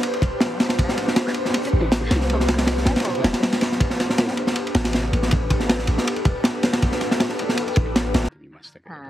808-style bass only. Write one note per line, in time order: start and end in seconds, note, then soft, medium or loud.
0.22 0.31 E1 loud
1.73 2.09 A1 loud
2.11 2.85 C2 medium
2.86 2.95 A1 medium
3.24 3.33 E1 loud
4.75 5.11 A1 loud
5.13 5.87 A1 loud
5.88 5.97 A1 medium
6.25 6.35 E1 medium
7.77 8.13 A1 loud
8.14 8.29 A1 medium